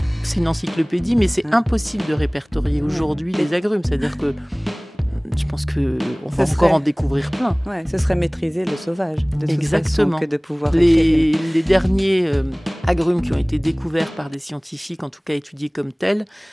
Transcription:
0.00 A1
0.67 snare
0.99 G1
1.18 kick
1.66 A1, kick
1.86 snare
2.00 snare
2.17 kick
2.52 G1
2.66 kick
2.99 C2
3.34 snare
3.85 G1, kick
4.19 snare
4.52 A1
4.66 snare
4.99 A1, kick
5.32 D2, kick
6.00 snare
6.32 C2
6.51 kick
6.99 D2, kick
7.19 snare
7.33 snare
7.50 kick
7.85 C2
7.99 D2, kick
8.32 E2
8.67 snare
9.18 D2, kick
9.32 D3
9.66 D2
9.85 kick
10.65 A1, kick, closed hi-hat
10.98 closed hi-hat
11.33 snare, closed hi-hat
11.66 G1, closed hi-hat
11.84 kick, closed hi-hat
11.99 closed hi-hat
12.33 A1, kick, closed hi-hat
12.52 snare
12.66 snare, closed hi-hat
12.84 kick
13.01 closed hi-hat
13.18 G1
13.32 A1, kick, closed hi-hat
13.65 C2, closed hi-hat
14.00 snare, closed hi-hat

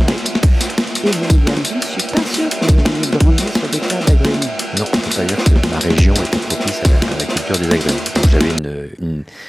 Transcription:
0.01 snare
0.08 snare, closed hi-hat, ride
0.18 closed hi-hat
0.25 closed hi-hat, ride, tambourine
0.35 snare
0.43 kick, closed hi-hat, ride
0.60 snare, closed hi-hat, ride, tambourine
0.69 closed hi-hat, ride
0.78 snare, closed hi-hat, ride
0.87 closed hi-hat, ride
0.95 closed hi-hat, ride, tambourine
1.05 snare
1.13 closed hi-hat, ride
1.22 snare
1.30 kick, closed hi-hat, ride, tambourine
1.47 snare, closed hi-hat, ride
1.57 snare, closed hi-hat
1.65 closed hi-hat, ride, tambourine
1.82 closed hi-hat, ride
1.99 closed hi-hat, ride, tambourine
2.09 closed hi-hat
2.16 snare, closed hi-hat, ride
2.26 snare, closed hi-hat
2.34 open hi-hat, ride, tambourine
2.51 closed hi-hat, ride
2.61 snare
2.69 kick, closed hi-hat, ride, tambourine
2.78 snare
2.85 snare, closed hi-hat, ride
2.95 closed hi-hat, ride
3.03 closed hi-hat, ride, tambourine
3.13 snare
3.20 kick, closed hi-hat, ride
3.38 snare, closed hi-hat, ride, tambourine
3.47 closed hi-hat, ride
3.55 snare, closed hi-hat, ride
3.65 closed hi-hat, ride
3.73 closed hi-hat, ride, tambourine
3.82 snare
3.90 closed hi-hat, ride
4.00 snare
4.07 kick, closed hi-hat, ride, tambourine
4.25 snare, closed hi-hat, ride
4.34 snare, closed hi-hat
4.42 closed hi-hat, ride, tambourine
4.59 closed hi-hat, ride
4.77 closed hi-hat, ride, tambourine
4.86 closed hi-hat
4.93 snare, closed hi-hat, ride
5.04 snare, closed hi-hat
5.10 open hi-hat, ride, tambourine
5.29 closed hi-hat, ride
5.38 snare
5.46 kick, closed hi-hat, ride, tambourine
5.56 snare
5.63 snare, closed hi-hat, ride
5.73 closed hi-hat
5.81 closed hi-hat, ride, tambourine
5.90 snare
5.98 kick, closed hi-hat, ride
6.16 snare, closed hi-hat, ride, tambourine
6.25 closed hi-hat, ride
6.33 snare, closed hi-hat, ride
6.42 closed hi-hat, ride
6.50 closed hi-hat, ride, tambourine
6.60 snare
6.68 closed hi-hat, ride
6.85 kick, snare, closed hi-hat, ride, tambourine
7.02 snare, closed hi-hat, ride
7.12 snare, closed hi-hat
7.20 closed hi-hat, ride, tambourine
7.28 snare
7.37 closed hi-hat, ride
7.54 closed hi-hat, ride, tambourine
7.63 closed hi-hat
7.71 snare, closed hi-hat, ride
7.81 snare, closed hi-hat, tambourine
7.89 snare, open hi-hat, ride, tambourine
7.98 closed hi-hat
8.06 closed hi-hat, ride
8.15 snare, ride, tambourine
8.23 kick, closed hi-hat, ride, tambourine
8.33 snare
8.41 snare, closed hi-hat, ride
8.50 closed hi-hat, ride

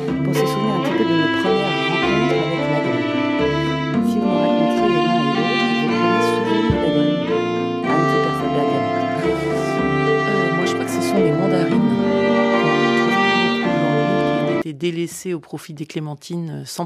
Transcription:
0.08 D2 C4 E4
0.35 C4 A4
0.64 C4
0.90 A1 E4 F4
1.19 C4
1.46 D2 G4 A4
1.74 C4
2.02 D2 C4 F4
2.29 C4 A4
2.57 C4 D4
2.84 A1 D4 F4
3.11 C4
3.39 D2 E4 A4
3.66 C4
3.93 G1 A#3 F4
4.22 D4 G4
4.49 A#3
4.77 D2 F4
5.05 A#3
5.32 G1 G4
5.61 A#3
5.88 A#1 D4 F4 A4
6.16 A#4
6.44 D4 E4
6.72 F2 D4 F4
7.00 C4
7.28 A#1 F4 A4
7.56 C4
7.83 D2 D3 F3 C4 G4 E5
8.13 A4
8.39 C4 F4
8.68 A1 F4
8.96 C4
9.23 D2 E4 A4
9.51 C4 G4
9.79 D2 C4
10.07 A4
10.34 C4
10.61 A1 F4
10.89 C4 F4
11.16 D2 E4 A4
11.44 C4
11.71 G1 G3 A#3 G4 A#4
11.99 D4 G4
12.26 A#3
12.53 D2 F4
12.81 A#3
13.08 G1 G4
13.36 A#3
13.63 D2 D3 C4 D4 F4
13.92 A4
14.20 C4
14.47 A1 E4 F4

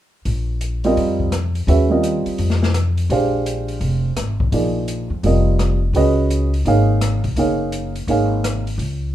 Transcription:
0.25 A#1, open hi-hat
0.61 closed hi-hat
0.84 G3 C4 F4 A#4 D#5, open hi-hat
0.97 F2, open hi-hat
1.20 kick
1.32 cross-stick, closed hi-hat
1.55 open hi-hat
1.67 D#2 G#3 C#4 F#4 B4 E5, open hi-hat
1.90 G3 C4 F4 A#4 D#5
2.04 closed hi-hat
2.26 muted upright bass stroke, open hi-hat
2.38 F2, open hi-hat
2.50 snare
2.63 snare
2.74 cross-stick, closed hi-hat
2.98 open hi-hat
3.10 A#1 G#3 D4 G4 C5 F5, open hi-hat
3.46 closed hi-hat
3.68 open hi-hat
3.81 F1, open hi-hat
4.17 G#1, cross-stick, closed hi-hat
4.40 kick
4.52 A#1 F3 A#3 D#4 G#4 D5, open hi-hat
4.88 closed hi-hat
5.10 F2
5.23 F1 G3 C4 F4 A#4 D#5, open hi-hat
5.59 cross-stick, closed hi-hat
5.93 C#2 G#3 C#4 F#4 B4 D#5, open hi-hat
6.30 closed hi-hat
6.54 open hi-hat
6.65 G#1 A#3 D#4 G#4 C#5 F5, open hi-hat
7.01 cross-stick, closed hi-hat
7.24 B1, kick, open hi-hat
7.36 F#1 A#3 D#4 G#4 C#5 F5, open hi-hat
7.72 closed hi-hat
7.96 open hi-hat
8.07 G#1 A#3 D#4 G#4 C#5 F5, open hi-hat
8.44 cross-stick, closed hi-hat
8.67 open hi-hat
8.78 C#2, open hi-hat

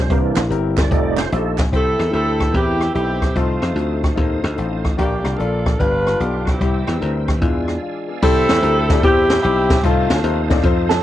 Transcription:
0.00 C5
0.09 C2 C3 E3 G3 A#3 C4 D4 E4 G4 A#4, kick, closed hi-hat
0.36 A#1, snare, clap, closed hi-hat
0.50 G1 C4 E4 G4 A#4, closed hi-hat
0.78 kick, snare, clap, closed hi-hat
0.82 D5
0.90 F1 G3 A3 D#4 F4 G4 A4, kick, closed hi-hat
1.17 C5, snare, clap, closed hi-hat
1.32 A#1 D#4 F4 G4 A4 C5, closed hi-hat
1.58 kick, snare, clap, closed hi-hat
1.72 C2 C3 E3 G3 C4 E4 G4 A4 C5 E5 G5 E6, kick, closed hi-hat
1.97 E2 C4 E4 G4 A#4, cross-stick, closed hi-hat
2.11 D2 C4 E4 G4 A4 C5, closed hi-hat
2.40 kick, cross-stick, closed hi-hat
2.52 E2 C4 E4 G4 A#4, kick, closed hi-hat
2.81 cross-stick, closed hi-hat
2.94 B1 C4 E4 G4 A4, closed hi-hat
3.22 kick, cross-stick, closed hi-hat
3.35 C2 C3 F3 A3 C4 D#4 F4 A4 F5 A5 D#6, kick, closed hi-hat
3.61 F2 C4 D#4 F4 C5, cross-stick, closed hi-hat
3.75 D2 C4 D#4 F4 A4, closed hi-hat
4.03 kick, cross-stick, closed hi-hat
4.15 D#2 C4 D#4 F4 A4, kick, closed hi-hat
4.44 D2, cross-stick, closed hi-hat
4.56 A1 C4 D#4 F4 A4, closed hi-hat
4.85 kick, cross-stick, closed hi-hat
4.97 A#1 A#2 D3 A#3 D4 F4 G4 A#4 D5 F5 D6, kick, closed hi-hat
5.23 C2 A#3 D4 F4 A#4, cross-stick, closed hi-hat
5.38 A#1 A#3 D4 F4 A4, closed hi-hat
5.66 kick, cross-stick, closed hi-hat
5.78 G1 G2 G3 B3 D4 F4 G4 B4 F5 G5, kick, closed hi-hat
6.07 cross-stick, closed hi-hat
6.19 B1 B3 D4 F4 G4 A4, closed hi-hat
6.45 C4 E4 G4, kick, cross-stick, closed hi-hat
6.59 C2 C3 E3 G3 C4 E4 G4 C5 E5 E6, kick, closed hi-hat
6.87 E2 G3 C4 E4 G4, cross-stick, closed hi-hat
7.01 D2 G3 C4 E4 A#4, closed hi-hat
7.28 kick, cross-stick, closed hi-hat
7.41 E2 E3 G#3 D4 E4 F4 D5 F5 G#5, kick, closed hi-hat
7.68 cross-stick, closed hi-hat
7.82 G#4 F5
8.08 B3 G#4
8.22 C2 C3 G3 C4 E4 G4 A4 C5 E5 G5 E6, kick, crash
8.49 E2, snare, closed hi-hat
8.62 D2 G3 C4 E4 G4 A#4, closed hi-hat
8.89 G3 C4 E4 G4 D5, kick, snare, closed hi-hat
9.03 E2 G3 C4 E4 G4 C5, kick, closed hi-hat
9.30 snare, closed hi-hat
9.43 B1 G3 C4 E4 G4 C5, closed hi-hat
9.70 kick, snare, closed hi-hat
9.82 C2 C3 A3 C4 D#4 F4 A4 C5 F5 A5 D#6, kick, closed hi-hat
10.10 D2, snare, closed hi-hat
10.24 D#2 C4 D#4 F4 A4 C5, closed hi-hat
10.50 C4 D#4 F4 A4 D5, kick, snare, closed hi-hat
10.63 F2 C4 D#4 F4 A4 C5, kick, closed hi-hat
10.89 A4, snare, closed hi-hat

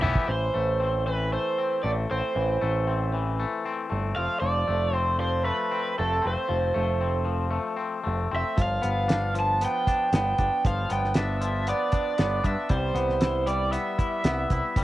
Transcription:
Already playing: B1 E3 G3 A3 E4
0.02 E3 B3 E4 G4 E5, mid tom
0.15 kick
0.28 A1 E3 C5
0.54 A1 A3
0.80 C4
1.07 E3 B4
1.32 A3 C5
1.58 C4
1.83 A1 A3 D5
2.11 A1 C4 C5
2.36 A1 E3
2.61 A1 A3
2.87 C4
3.14 E3
3.40 A3
3.66 C4
3.90 G1 A3
4.16 F1 F3 F5
4.40 F1 F3 D5
4.68 F1 A3
4.93 C4 C5
5.19 F3 C5
5.44 A3 B4
5.71 C4
5.98 F1 A3 A4
6.22 F1 C4
6.27 C5
6.48 F1 F3
6.74 F1 A3
7.01 C4
7.25 F3
7.51 A3
7.77 C4
8.04 F1 A3
8.31 F1 C4
8.36 E5
8.57 G1 F3, kick, closed hi-hat
8.62 F5
8.82 G1 B3, closed hi-hat
9.08 D4, snare, closed hi-hat
9.35 F3, closed hi-hat
9.40 A5
9.61 B3 G5, closed hi-hat
9.87 D4, kick, closed hi-hat
10.12 G1 B3 G5, snare, closed hi-hat
10.38 G1 D4, kick, closed hi-hat
10.65 G1 F3 F5, kick, closed hi-hat
10.90 G1 B3 G5, closed hi-hat
11.04 snare
11.14 D4 E5, snare, closed hi-hat
11.41 F3, closed hi-hat
11.67 B3 D5, closed hi-hat
11.92 D4, kick, closed hi-hat
12.18 G1 B3, snare, closed hi-hat
12.44 G2 D4 E5, kick, closed hi-hat
12.69 C2 G3 C5, kick, closed hi-hat
12.94 C2 B3, closed hi-hat
13.09 snare
13.21 E4, snare, closed hi-hat
13.47 G3 D5, closed hi-hat
13.72 B3 E5, closed hi-hat
13.99 E4, kick, closed hi-hat
14.24 C2 B3, snare, closed hi-hat
14.50 C2 E4, kick, closed hi-hat
14.76 C2 G3, kick, closed hi-hat

